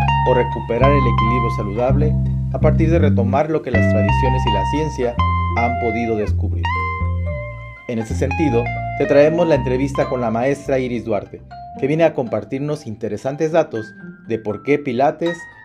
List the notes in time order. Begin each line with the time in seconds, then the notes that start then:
Already playing: C#2
0.08 A#5
0.81 C2 C6
1.18 C6
1.89 C2
2.61 C2
2.99 G2
3.74 G2 E5
4.09 C2 A#5
4.47 A#5
5.18 F2 C6
5.57 F5
6.28 F2
6.65 C6
7.00 F2
7.37 A#1
8.10 F2
8.31 G#5
8.47 A#1
8.66 F5
9.05 D#5
9.38 A#5
9.56 C2
9.95 C6
10.65 C2
11.38 C2
11.75 G2
12.47 G2
12.83 C2
13.19 C6
13.56 C6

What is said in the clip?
o recuperar el equilibrio saludable a partir de retomar lo que las tradiciones y la ciencia han podido descubrir. En ese sentido, te traemos la entrevista con la maestra Iris Duarte, que viene a compartirnos interesantes datos de por qué Pilates